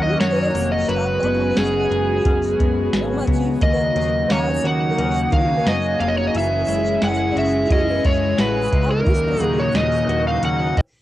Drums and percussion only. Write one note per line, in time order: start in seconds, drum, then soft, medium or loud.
0.21 snare loud
0.21 closed hi-hat medium
0.21 tambourine medium
0.55 closed hi-hat medium
0.89 closed hi-hat medium
1.23 closed hi-hat medium
1.57 snare loud
1.57 closed hi-hat medium
1.57 tambourine medium
1.92 closed hi-hat soft
2.25 kick loud
2.25 closed hi-hat medium
2.60 kick medium
2.60 closed hi-hat medium
2.93 snare loud
2.93 closed hi-hat medium
2.93 tambourine medium
3.27 kick medium
3.27 closed hi-hat medium
3.61 kick loud
3.61 closed hi-hat medium
3.96 closed hi-hat medium
4.30 snare loud
4.30 closed hi-hat medium
4.30 tambourine medium
4.65 closed hi-hat soft
4.98 closed hi-hat medium
5.32 kick loud
5.32 closed hi-hat medium
5.66 snare loud
5.66 closed hi-hat medium
5.66 tambourine medium
6.00 closed hi-hat medium
6.35 closed hi-hat medium
6.69 closed hi-hat medium
7.02 snare loud
7.02 closed hi-hat medium
7.02 tambourine medium
7.37 closed hi-hat soft
7.70 kick loud
7.70 closed hi-hat medium
8.05 kick loud
8.05 closed hi-hat medium
8.38 snare loud
8.38 closed hi-hat medium
8.38 tambourine medium
8.72 kick medium
8.72 closed hi-hat medium
9.07 kick loud
9.07 closed hi-hat medium
9.41 closed hi-hat medium
9.75 snare loud
9.75 closed hi-hat medium
9.75 tambourine medium
10.09 closed hi-hat medium
10.43 closed hi-hat medium
10.77 kick medium
10.77 closed hi-hat soft